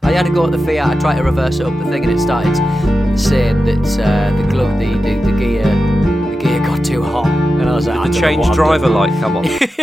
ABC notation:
X:1
M:4/4
L:1/16
Q:1/4=75
K:Dm
V:1 name="Steel-string acoustic guitar"
[D,F,DFA]3 [DFA] [D,F,DFA]4 [F,DFA] [DFA] [F,DFA]2 [D,F,DFA]2 [G,B,DB] [G,B,DB] | [G,,D,G,B,DB]3 [G,B,DB] [G,,D,G,B,DB]3 [G,B,DB] [G,B,DB] [G,B,DB] [G,B,DB]2 [G,,D,G,B,DB]2 [F,DFA] [DFA] | [D,F,DFA]3 [DFA] [D,F,DFA]3 [DFA] [F,DFA] [DFA] [F,DFA] [DFA] [D,F,DFA]2 [F,DFA] [DFA] |]
V:2 name="Upright bass" clef=bass
D,,6 D,,4 A,,,4 G,,,2- | G,,,6 G,,,4 G,,,4 D,,2- | D,,6 D,,4 D,,6 |]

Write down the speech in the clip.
I had to go at the Fiat. I tried to reverse it up the thing, and it started saying that uh, the glove, the, the the gear, the gear got too hot, and I was like, Did the change what I've done driver light come on?